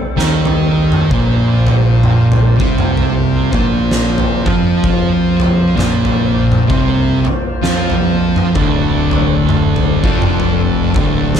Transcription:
Already playing: G3 C4 A4
0.17 D#2 D#3 D#4, snare
0.45 floor tom
0.92 mid tom
1.11 A#1 A#2 A#3 F4 C5, kick, floor tom
1.67 floor tom
2.04 mid tom
2.32 floor tom
2.59 C2 C3 C4, kick
2.78 mid tom
2.97 floor tom
3.53 A#1 A#2 A#3, kick, floor tom
3.91 snare
4.18 floor tom
4.46 F2 F3 F4, kick, mid tom
4.84 kick, floor tom
5.40 floor tom
5.76 A#1 A#2 A#3, snare, mid tom
6.05 floor tom
6.52 mid tom
6.68 C2 C3 C4, kick, floor tom
7.25 floor tom
7.62 F2 F3 F4, snare
7.90 floor tom
8.36 mid tom
8.54 D1 D2 D3 D4 A4 D5, kick, floor tom
9.11 floor tom
9.49 mid tom
9.76 floor tom
10.03 F1 F2 F3, kick
10.22 mid tom
10.40 floor tom
10.94 D1 D2 D3, kick, floor tom
11.35 snare

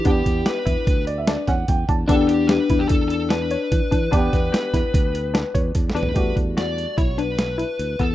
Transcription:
Already playing: E4
0.04 E2 B3 D4 G4, kick, closed hi-hat
0.26 E2, kick, closed hi-hat
0.46 G4 B4, snare, closed hi-hat
0.63 E2 D4 E4
0.67 kick, closed hi-hat
0.87 D2, kick, closed hi-hat
1.07 D5, closed hi-hat
1.18 E5
1.27 D4 D5, snare, closed hi-hat
1.47 E2 C#4 F#5, kick, snare, closed hi-hat
1.68 E2 G5, kick, closed hi-hat
1.89 E2 D4 A5, kick, closed hi-hat
2.08 E2 B3 D4 G4 A4, kick, closed hi-hat
2.28 G4, closed hi-hat
2.47 G4 B4, snare, closed hi-hat
2.70 E2 E4, kick, closed hi-hat
2.79 G4
2.89 E2 A4, kick, closed hi-hat
3.08 A4, closed hi-hat
3.29 D4 B4, snare, closed hi-hat
3.51 C#5, closed hi-hat
3.72 E3, kick, closed hi-hat
3.91 E3 D4, kick, closed hi-hat
4.11 E2 B3 D4 G4, kick, closed hi-hat
4.33 E2, kick, snare, closed hi-hat
4.52 G4, snare, closed hi-hat
4.74 E2 E4, kick, snare, closed hi-hat
4.94 D2, kick, closed hi-hat
5.15 closed hi-hat
5.34 D4, snare, closed hi-hat
5.55 E2 C#5, kick, closed hi-hat
5.75 E2, kick, closed hi-hat
5.90 snare
5.95 E2 D4 B4, closed hi-hat
6.03 floor tom
6.14 E2 G3 A3 D4 F#4 G4, kick, closed hi-hat
6.36 E2, kick, closed hi-hat
6.57 F#4 D5, snare, closed hi-hat
6.78 closed hi-hat
6.98 B1 E4 C#5, kick, closed hi-hat
7.18 D4 B4, closed hi-hat
7.39 snare, closed hi-hat
7.58 E4, closed hi-hat
7.79 D2, closed hi-hat
7.99 E2 B3 A4, kick, closed hi-hat

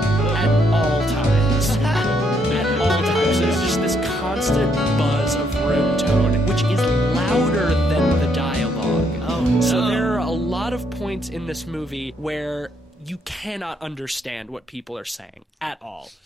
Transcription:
Already playing: A3 D4 F#4 G#4 C#5 E5
0.02 G#1, hi-hat pedal, ride
0.19 G#4
0.29 F#4, ride
0.42 A1 G#3 C#4 F#4 B4 D5
0.46 D4
0.59 E4
0.73 F#4
0.82 B1, ride
1.00 E4
1.10 snare
1.14 D4
1.23 G#1 C#3 G#3 F#4 B4 C#5, hi-hat pedal, ride
1.28 C#4
1.49 snare, ride
1.63 A1, ride
1.95 F#4
2.04 B1 C#3 G#3 F#4 B4 D5, ride
2.18 G#4, snare
2.31 snare
2.37 A4
2.44 D2, hi-hat pedal, ride
2.64 B4
2.76 A4
2.84 F#2, ride
2.90 F#4
3.03 G#4
3.15 A4
3.24 E2 F#3 B3 E4 A4 C#5, ride
3.42 G#4
3.56 F#4
3.65 D2 F#3 B3 E4 A4 E5, hi-hat pedal, ride
3.91 muted upright bass stroke, kick
4.04 C#2, ride
4.09 F#4
4.21 D4
4.35 B3
4.45 B1 D3 A3 G#4 C#5 E5, ride
4.72 snare
4.76 C#4
4.85 A1, hi-hat pedal, ride
5.12 D4, ride
5.26 C#2, ride
5.52 D4, kick, ride
5.67 F#1 F#3 B3 E4 A4 C#5
6.07 G#1 F#3 B3 E4 A4 C#5, hi-hat pedal, ride
6.33 ride
6.47 A1 F#4, ride
6.63 D4
6.78 B3
6.87 B1, ride
7.14 C#4, snare
7.28 C#2 E3 A3 B3 D4 G#4 B4, hi-hat pedal, ride
7.54 D4, ride
7.68 D#2, ride
7.96 F#3 B3 C#4 E4 A4 C#5
8.10 E2 B3, ride
8.54 D2, hi-hat pedal, ride
8.82 E3 A3 D4 G#4 B4, ride
8.98 C#2
9.28 snare
9.34 B2
9.40 B3
9.45 B1 D4, kick, crash
9.53 A4
9.59 C#5
9.76 cymbal swell

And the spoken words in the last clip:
at all times. at all times. There's just this constant buzz of room tone, which is louder than the dialogue. Oh, no. So there are a lot of points in this movie where you cannot understand what people are saying at all.